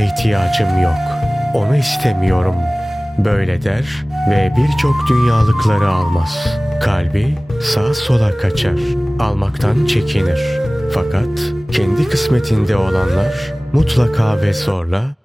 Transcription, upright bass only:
0.19 1.11 D2 medium
1.23 1.46 F2 loud
2.28 3.20 D2 loud
3.31 4.24 D2 medium
4.36 5.29 D2 medium
5.40 5.64 F2 loud
6.45 7.38 D2 loud
7.50 8.43 D2 medium
8.55 8.78 D2 medium
8.81 9.51 C2 medium
9.60 10.52 D2 medium
10.64 11.57 D2 medium
11.69 12.62 D2 medium
12.74 12.98 D2 medium
13.01 13.70 C2 medium
13.79 14.72 D2 medium

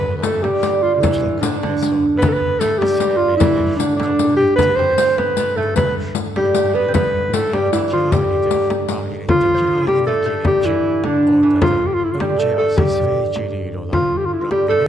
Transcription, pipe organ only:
0.00 4.56 G2 medium
0.00 4.57 D3 medium
4.58 9.27 G2 medium
4.58 9.28 D3 medium
9.29 13.91 G2 medium
9.29 13.92 D3 medium
13.93 14.86 G2 medium
13.93 14.86 D3 medium

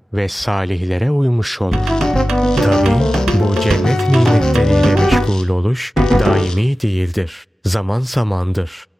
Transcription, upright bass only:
1.71 2.11 G1 medium
2.13 2.53 G1 medium
2.57 3.22 C2 medium
3.27 3.67 F2 medium
3.70 4.35 G2 medium
4.41 4.80 D2 medium
4.84 5.10 G1 medium
5.11 5.22 G1 medium
5.97 6.07 G1 medium
6.11 6.22 G1 medium
6.26 6.39 G1 medium

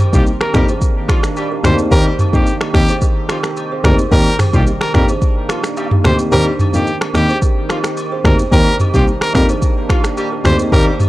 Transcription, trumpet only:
0.14 0.25 G4 medium
0.41 0.52 A#4 medium
0.55 0.66 A#4 medium
1.65 1.77 C5 medium
1.92 2.04 A#4 loud
2.34 2.57 G4 medium
2.75 2.98 G4 medium
3.85 3.97 A#4 medium
4.12 4.35 A#4 loud
4.54 4.65 G4 medium
4.82 4.93 A#4 medium
4.95 5.07 A#4 medium
6.05 6.17 C5 medium
6.32 6.44 A#4 loud
6.74 6.97 G4 medium
7.15 7.38 G4 medium
8.25 8.37 A#4 medium
8.53 8.76 A#4 loud
8.94 9.05 G4 medium
9.22 9.33 A#4 medium
9.35 9.47 A#4 medium
10.45 10.57 C5 medium
10.73 10.85 A#4 loud

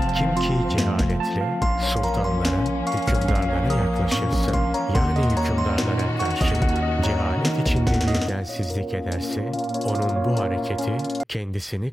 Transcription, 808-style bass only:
0.00 0.70 F1 loud
0.68 0.98 F2 loud
0.99 1.19 F1 loud
1.62 2.83 A#1 loud
3.07 3.28 A#1 loud
3.28 4.13 A#1 loud
4.12 4.32 A#2 loud
4.33 4.53 A#1 loud
4.53 4.73 A#1 loud
4.95 5.80 D#2 loud
5.78 6.18 A#2 loud
6.41 6.61 D#2 loud
6.62 7.36 D#2 loud
7.35 7.64 D#3 loud
7.66 7.86 D#2 loud
7.87 8.20 D#2 loud
8.18 8.28 F#2 loud

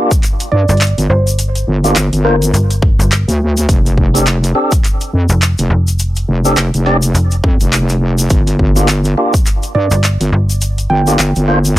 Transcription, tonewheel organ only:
0.00 0.12 A#3 medium
0.00 0.12 D4 medium
0.00 0.12 F4 medium
0.00 0.12 G4 loud
1.84 1.97 A#3 medium
1.84 1.97 D4 medium
1.84 1.97 F4 medium
1.84 1.97 G4 loud
2.25 2.36 A#3 medium
2.25 2.36 D4 medium
2.25 2.36 F4 medium
2.25 2.36 C5 medium
4.14 4.28 C4 medium
4.14 4.28 D4 medium
4.14 4.28 G4 medium
4.14 4.28 A4 medium
4.55 4.73 C4 medium
4.55 4.73 D4 medium
4.55 4.73 G4 medium
4.55 4.73 A4 medium
6.45 6.58 C4 medium
6.45 6.58 D4 medium
6.45 6.59 G4 medium
6.45 6.59 A4 loud
6.86 6.97 C4 medium
6.86 6.97 D4 medium
6.86 6.97 G4 medium
6.86 6.97 D5 medium
8.76 8.89 A#3 medium
8.76 8.89 D4 medium
8.76 8.89 F4 medium
8.76 8.89 G4 medium
9.17 9.35 A#3 medium
9.17 9.35 D4 medium
9.17 9.35 F4 medium
9.17 9.35 G4 loud
11.07 11.20 A#3 medium
11.07 11.20 D4 medium
11.07 11.20 F4 medium
11.07 11.20 G4 loud
11.48 11.59 A#3 medium
11.48 11.59 D4 medium
11.48 11.59 F4 medium
11.48 11.59 C5 medium

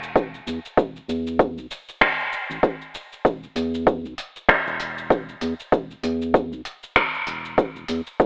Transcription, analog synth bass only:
0.00 0.40 E1 loud
0.47 0.59 E2 medium
0.77 1.00 E1 loud
1.08 1.58 E2 medium
1.57 1.66 B1 medium
2.50 2.59 A1 medium
3.25 3.48 E1 medium
3.56 4.06 E2 medium
4.04 4.14 B1 medium
4.66 5.35 E1 loud
5.41 5.54 E2 medium
5.72 5.95 E1 loud
6.03 6.53 E2 medium
6.52 6.61 B1 loud
7.27 7.67 E1 medium
7.75 7.85 E1 medium
7.89 8.01 E2 medium
8.20 8.25 E1 loud

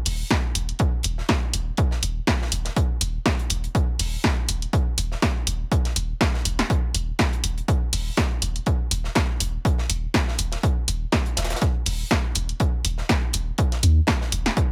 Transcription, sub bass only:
0.06 0.23 D#1 loud
0.55 0.72 D#1 medium
1.04 1.21 D#1 loud
1.54 1.70 D#1 medium
2.03 2.19 D#1 medium
2.52 2.68 D#1 medium
3.01 3.18 D#1 loud
3.50 3.67 D#1 medium
3.99 4.16 D#1 loud
4.49 4.65 D#1 medium
4.98 5.14 D#1 loud
5.47 5.64 D#1 medium
5.96 6.13 D#1 medium
6.45 6.62 D#1 medium
6.94 7.11 D#1 loud
7.44 7.60 D#1 medium
7.93 8.09 D#1 loud
8.42 8.59 D#1 medium
8.91 9.08 D#1 loud
9.40 9.57 D#1 medium
9.90 10.06 D#1 loud
10.39 10.55 D#1 medium
10.88 11.05 D#1 loud
11.37 11.54 D#1 medium
11.86 12.03 D#1 loud
12.36 12.52 D#1 medium
12.85 13.01 D#1 loud
13.34 13.50 D#1 medium
13.83 14.00 D#2 loud
14.32 14.49 D#1 medium

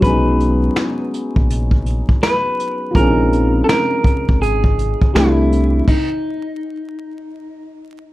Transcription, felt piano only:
0.00 2.89 F#3 medium
0.00 2.90 G#3 medium
0.00 2.92 B3 medium
0.06 2.93 C#4 medium
0.06 2.94 D#4 medium
2.91 5.08 F3 medium
2.91 5.10 G#3 medium
2.96 5.11 C4 medium
2.96 5.12 C#4 medium
3.02 3.06 D4 medium
3.08 5.17 D#4 medium
5.13 5.87 G3 medium
5.13 5.88 A3 medium
5.13 5.88 C4 medium
5.13 5.89 D4 medium
5.19 5.90 E4 medium

